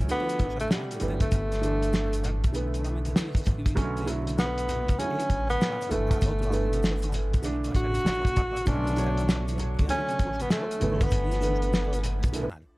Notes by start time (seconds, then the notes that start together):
0.00 C#2
0.08 D3 A3 B3 D4 F#4, closed hi-hat, high conga, maracas
0.29 closed hi-hat, maracas
0.39 A1, kick, closed hi-hat, maracas
0.60 A3, closed hi-hat, high conga, maracas
0.71 G3, snare, maracas
0.91 closed hi-hat, maracas
1.00 G1 D3 E3 A3 B3, closed hi-hat, low conga, maracas
1.20 A3, kick, closed hi-hat, maracas
1.31 G1, kick, closed hi-hat, maracas
1.52 snare, closed hi-hat, maracas
1.61 D3 E3 A3 D4, closed hi-hat, maracas
1.82 closed hi-hat, maracas
1.93 snare, maracas
2.13 closed hi-hat, maracas
2.24 closed hi-hat, low conga, maracas
2.44 B1, kick, closed hi-hat, maracas
2.52 D3 E3 A3 B3, closed hi-hat, high conga, maracas
2.74 closed hi-hat, maracas
2.84 closed hi-hat, maracas
3.05 closed hi-hat, high conga, maracas
3.16 snare, maracas
3.35 kick, closed hi-hat, maracas
3.46 A1, kick, closed hi-hat, low conga, maracas
3.66 kick, closed hi-hat, maracas
3.75 B1 D3 F#3 A3 C#4, kick, closed hi-hat, maracas
3.97 closed hi-hat, maracas
4.06 D3 F#3 A3 E4, closed hi-hat, maracas
4.27 closed hi-hat, maracas
4.38 B3, snare, maracas
4.58 closed hi-hat, maracas
4.69 closed hi-hat, low conga, maracas
4.88 C#2, kick, closed hi-hat, maracas
4.98 C#3 F#3 A3 C#4 E4, closed hi-hat, high conga, maracas
5.05 D3
5.19 closed hi-hat, maracas
5.30 A1, kick, closed hi-hat, maracas
5.50 B3, closed hi-hat, high conga, maracas
5.61 snare, maracas
5.81 closed hi-hat, maracas
5.89 G1 D3 E3 A3 B3, closed hi-hat, low conga, maracas
6.11 kick, closed hi-hat, maracas
6.21 G1, kick, closed hi-hat, maracas
6.42 closed hi-hat, maracas
6.50 D3 E3 A3 B3, closed hi-hat, maracas
6.73 closed hi-hat, maracas
6.83 snare, maracas
7.02 closed hi-hat, maracas
7.12 closed hi-hat, low conga, maracas
7.33 B1, kick, closed hi-hat, maracas
7.42 D3 E3 A3 D4, closed hi-hat, high conga, maracas
7.64 closed hi-hat, maracas
7.75 A1 F#4, kick, closed hi-hat, maracas
7.94 closed hi-hat, high conga, maracas
8.05 A1, snare, maracas
8.25 kick, closed hi-hat, maracas
8.36 A1, kick, closed hi-hat, low conga, maracas
8.56 closed hi-hat, maracas
8.65 B1 D3 F#3 A3 C#4 D4, kick, closed hi-hat, maracas
8.87 closed hi-hat, maracas
8.97 D3 F#3 A3 C#5, closed hi-hat, maracas
9.17 closed hi-hat, maracas
9.29 snare, maracas
9.48 closed hi-hat, maracas
9.58 closed hi-hat, low conga, maracas
9.79 C#2, kick, closed hi-hat, maracas
9.89 D3 F#3 A3 C#4, closed hi-hat, high conga, maracas
10.09 closed hi-hat, maracas
10.19 A1, kick, closed hi-hat, maracas
10.40 B3, closed hi-hat, high conga, maracas
10.50 A3, snare, maracas
10.71 closed hi-hat, maracas
10.80 G1 D3 E3 A3 B3, closed hi-hat, low conga, maracas
11.01 B3, kick, closed hi-hat, maracas
11.11 G1, kick, closed hi-hat, maracas
11.31 snare, closed hi-hat, maracas
11.41 D3 E3 A3 B3, closed hi-hat, maracas
11.62 closed hi-hat, maracas
11.73 snare, maracas
11.93 closed hi-hat, maracas
12.04 closed hi-hat, low conga, maracas
12.23 B1, kick, closed hi-hat, maracas
12.33 D3 E3 A3 A#3, closed hi-hat, high conga, maracas
12.41 B3